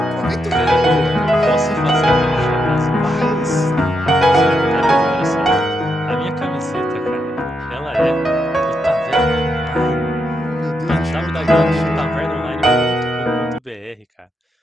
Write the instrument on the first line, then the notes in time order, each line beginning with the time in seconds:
grand piano
Already playing: F#2 B2 F#3 D#4 A#4 B4 C#5 D#5 F#5 G#5
0.23 E2
0.52 B2 A#4 F#5
0.67 B4 G#5
0.84 D#3 F#5
0.88 B4
1.15 G#3
1.28 E5
1.33 G#4
1.43 D#5
1.47 B3 G#4
1.77 D#3
1.89 F#5
1.94 A#4
2.03 G#5
2.08 B1 B4
2.38 B2
2.65 D#3
2.94 G#3
3.21 B3
3.49 D#3
3.77 F#2
4.06 C#3 A#4 F#5
4.21 B4 G#5
4.34 E3 A#4 F#5
4.63 A#3
4.83 A#5
4.89 C#4 C#5 G#5
5.21 E3
5.46 A#4 F#5
5.50 G#2
5.81 D#3
6.10 B3
6.41 C#4
6.74 F#4
7.06 B3
7.37 C#2
7.94 E5
7.99 E3 B3 C#4
8.25 D#5
8.55 C#5
8.84 E5
9.13 A#4 B4 F#5
9.18 D#2
9.75 D#3 F#3 B3
10.89 E2
11.48 D#3 E3 G#3 G#4 B4 E5
12.63 B2 A#4 D#5 F#5
13.26 A#3 B3 D#4